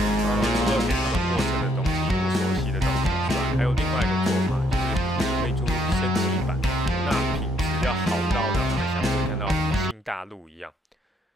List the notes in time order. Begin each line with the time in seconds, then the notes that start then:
Already playing: G#1 G#2 F3 C4 F4
0.19 open hi-hat
0.42 A#1 A#2, snare
0.55 snare
0.67 snare
0.79 snare
0.90 C2 C3, kick, crash
1.04 snare
1.15 F2 F3, kick
1.37 C2 C3, snare, open hi-hat
1.62 C2 C3
1.84 D#2 D#3, kick, open hi-hat
2.09 F#2 F#3, kick
2.34 snare, open hi-hat
2.57 C2 C3
2.82 C2 C3, kick, open hi-hat
2.95 snare
3.06 F2 F3, kick
3.29 C2 C3, snare, open hi-hat
3.52 C2 C3
3.78 D#2 D#3, kick, open hi-hat
4.00 F#2 F#3, kick
4.26 snare, open hi-hat
4.48 C2 C3
4.72 C2 C3, kick, open hi-hat
4.95 F2 F3, kick
5.18 C2 C3, snare, open hi-hat
5.42 C2 C3
5.67 D#2 D#3, kick, open hi-hat
5.91 F#2 F#3, kick
6.15 snare, open hi-hat
6.39 C2 C3
6.63 C2 C3, kick, open hi-hat
6.87 F2 F3, kick
7.11 C2 C3, snare, open hi-hat
7.33 C2 C3
7.59 D#2 D#3, kick, open hi-hat
7.83 F#2 F#3, kick
8.06 F2 F3, snare, open hi-hat
8.31 G2 G3, kick
8.55 C2 C3, kick, open hi-hat
8.68 snare
8.79 F2 F3
9.03 C2 C3, snare, open hi-hat
9.26 C2 C3
9.50 D#2 D#3, kick, open hi-hat
9.74 F#2 F#3, kick